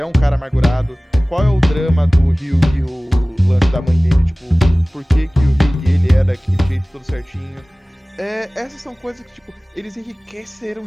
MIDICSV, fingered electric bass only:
0, 0, Header, 1, 2, 480
1, 0, Start_track
1, 0, Tempo, 495050
1, 142, Time_signature, 4, 2, 24, 8
1, 9841, End_track
2, 0, Start_track
2, 0, Title_t, "Fingered electric bass"
2, 0, Program_c, 0, 33
2, 145, Note_on_c, 0, 35, 86
2, 329, Note_off_c, 0, 35, 0
2, 510, Note_on_c, 0, 35, 76
2, 626, Note_off_c, 0, 35, 0
2, 626, Note_on_c, 0, 33, 69
2, 810, Note_off_c, 0, 33, 0
2, 1351, Note_on_c, 0, 35, 79
2, 1534, Note_off_c, 0, 35, 0
2, 1833, Note_on_c, 0, 40, 89
2, 2015, Note_off_c, 0, 40, 0
2, 2068, Note_on_c, 0, 40, 93
2, 2252, Note_off_c, 0, 40, 0
2, 2445, Note_on_c, 0, 40, 77
2, 2552, Note_off_c, 0, 40, 0
2, 2552, Note_on_c, 0, 38, 73
2, 2736, Note_off_c, 0, 38, 0
2, 3284, Note_on_c, 0, 42, 87
2, 3464, Note_off_c, 0, 42, 0
2, 3760, Note_on_c, 0, 40, 88
2, 4128, Note_off_c, 0, 40, 0
2, 4369, Note_on_c, 0, 40, 93
2, 4452, Note_off_c, 0, 40, 0
2, 4479, Note_on_c, 0, 40, 83
2, 4662, Note_off_c, 0, 40, 0
2, 5198, Note_on_c, 0, 37, 90
2, 5381, Note_off_c, 0, 37, 0
2, 5679, Note_on_c, 0, 41, 83
2, 5862, Note_off_c, 0, 41, 0
2, 5916, Note_on_c, 0, 42, 89
2, 6100, Note_off_c, 0, 42, 0
2, 6280, Note_on_c, 0, 42, 86
2, 6367, Note_off_c, 0, 42, 0
2, 6396, Note_on_c, 0, 42, 89
2, 6580, Note_off_c, 0, 42, 0
2, 7116, Note_on_c, 0, 42, 82
2, 7300, Note_off_c, 0, 42, 0
2, 7587, Note_on_c, 0, 41, 96
2, 7774, Note_off_c, 0, 41, 0
2, 9841, End_track
0, 0, End_of_file